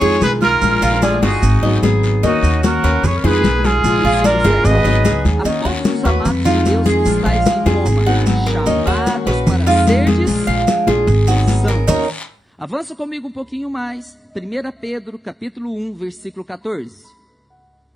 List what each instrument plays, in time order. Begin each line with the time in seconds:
Already playing: flute G#4, trumpet C#5
0.01 upright bass F2, steel-string acoustic guitar D#3 G#3 D#4 F4, cuban tres G#4, high conga, maracas
0.21 upright bass B1, steel-string acoustic guitar D#3 G#3 D#4 F4, flute G#4, trumpet B4, high conga, short guiro, maracas
0.41 flute F4, trumpet A#4, high conga, short guiro, maracas
0.61 upright bass A#1, steel-string acoustic guitar F3 G#3 D4 F4, high conga, long guiro, maracas
0.82 upright bass A#1, cuban tres F4, high conga, maracas
1.01 steel-string acoustic guitar F3 G#3 D4 F4, cuban tres D4, flute F4, trumpet G#4, high conga, short guiro, maracas
1.22 upright bass G1, steel-string acoustic guitar G#3 D4 F4, flute D#4, trumpet F#4, cuban tres G#4, high conga, short guiro, maracas
1.43 upright bass G#1, muted steel-string acoustic guitar stroke, high conga, long guiro, maracas
1.63 steel-string acoustic guitar F#3 B3 D#4 G#4, cuban tres D#5, high conga
1.82 upright bass G#1, steel-string acoustic guitar F#3 B3 D#4 G#4, cuban tres G#4, high conga, short guiro, maracas
2.03 short guiro, maracas
2.23 upright bass D#2, steel-string acoustic guitar D#3 A#3 C#4 F#4, cuban tres D#4, flute D#4, trumpet F#4, high conga, long guiro, maracas
2.43 upright bass D#2, high conga, maracas
2.63 steel-string acoustic guitar D#3 A#3 C#4 F#4, cuban tres F#4, flute F#4, trumpet A#4, high conga, short guiro, maracas
2.83 upright bass D#2, steel-string acoustic guitar A#3 C#4 F#4, cuban tres B4, high conga, short guiro, maracas
3.03 upright bass F2, flute G#4, trumpet C#5, muted steel-string acoustic guitar stroke, high conga, low conga, long guiro, maracas
3.17 flute A#4, trumpet C#5
3.24 upright bass F2, steel-string acoustic guitar D#3 G#3 D#4 F4, cuban tres G#4, flute G#4, trumpet B4, high conga, low conga
3.44 upright bass B1, steel-string acoustic guitar D#3 G#3 D#4 F4, high conga, short guiro, maracas
3.65 flute F4, trumpet G#4, high conga, short guiro, maracas
3.84 upright bass A#1, steel-string acoustic guitar F3 G#3 D4 F4, high conga, long guiro, maracas
4.04 upright bass A#1, cuban tres F4, high conga
4.24 steel-string acoustic guitar F3 G#3 D4 F4, cuban tres D4, flute F4, trumpet A#4, high conga, short guiro, maracas
4.44 upright bass G1, steel-string acoustic guitar G#3 D4 F4, cuban tres G#4, high conga, short guiro, maracas
4.65 upright bass G#1, flute B4, trumpet D#5, muted steel-string acoustic guitar stroke, high conga, long guiro, maracas
4.85 upright bass G#1, steel-string acoustic guitar F#3 B3 D#4 G#4, cuban tres D#5, high conga, maracas
5.05 upright bass C#2, steel-string acoustic guitar F#3 B3 D#4 G#4, cuban tres G#4, high conga, short guiro, maracas
5.25 upright bass D#2, high conga, short guiro, maracas
5.45 upright bass D#2, steel-string acoustic guitar D#3 A#3 C#4 F#4, cuban tres D#4, high conga, long guiro, maracas
5.65 upright bass D#2, cuban tres F#4, high conga
5.85 steel-string acoustic guitar D#3 A#3 C#4 F#4, high conga, short guiro, maracas
6.05 upright bass D#2, steel-string acoustic guitar A#3 C#4 F#4, cuban tres B4, high conga, short guiro, maracas
6.25 upright bass F2, muted steel-string acoustic guitar stroke, high conga, low conga, long guiro, maracas
6.45 steel-string acoustic guitar D#3 G#3 D#4 F4, cuban tres F4, high conga, low conga, maracas
6.65 steel-string acoustic guitar D#3 G#3 D#4 F4, high conga, short guiro, maracas
6.86 cuban tres G#4, high conga, short guiro, maracas
7.05 upright bass A#1, steel-string acoustic guitar F3 G#3 D4 F4, high conga, long guiro, maracas
7.25 upright bass A#1, cuban tres F5, high conga
7.46 steel-string acoustic guitar F3 G#3 D4 F4, high conga, short guiro, maracas
7.66 upright bass F2, steel-string acoustic guitar G#3 D4 F4, cuban tres G#4, high conga, short guiro, maracas
7.86 upright bass G#1, muted steel-string acoustic guitar stroke, high conga, long guiro, maracas
8.06 steel-string acoustic guitar F#3 B3 D#4 G#4, cuban tres F#4, high conga
8.26 steel-string acoustic guitar F#3 B3 D#4 G#4, high conga, short guiro, maracas
8.46 cuban tres A#4, short guiro, maracas
8.66 upright bass D#2, steel-string acoustic guitar D#3 A#3 C#4 F#4, cuban tres D#4, high conga, long guiro, maracas
8.87 upright bass D#2, cuban tres F#4, high conga
9.06 steel-string acoustic guitar D#3 A#3 C#4 F#4, high conga, short guiro, maracas
9.26 upright bass A#1, steel-string acoustic guitar A#3 C#4 F#4, cuban tres B4, high conga, short guiro, maracas
9.47 upright bass F2, muted steel-string acoustic guitar stroke, high conga, low conga, long guiro, maracas
9.67 steel-string acoustic guitar D#3 G#3 D#4 F4, cuban tres F4, high conga, maracas
9.87 steel-string acoustic guitar D#3 G#3 D#4 F4, high conga, short guiro, maracas
10.07 cuban tres G#4, high conga, short guiro, maracas
10.27 upright bass A#1, steel-string acoustic guitar F3 G#3 D4 F4, high conga, long guiro, maracas
10.47 upright bass A#1, cuban tres F5, high conga
10.67 steel-string acoustic guitar F3 G#3 D4 F4, high conga, short guiro, maracas
10.87 upright bass A#1, steel-string acoustic guitar G#3 D4 F4, cuban tres G#4, high conga, short guiro, maracas
11.07 upright bass G#1, muted steel-string acoustic guitar stroke, high conga, long guiro, maracas
11.27 steel-string acoustic guitar F#3 B3 D#4 G#4, cuban tres F#4, high conga, maracas
11.48 steel-string acoustic guitar F#3 B3 D#4 G#4, high conga, short guiro, maracas
11.68 cuban tres A#4, short guiro, maracas
11.87 upright bass D#2, steel-string acoustic guitar D#3 A#3 C#4 F#4, cuban tres D#4 A#4 C#5, low conga, long guiro, maracas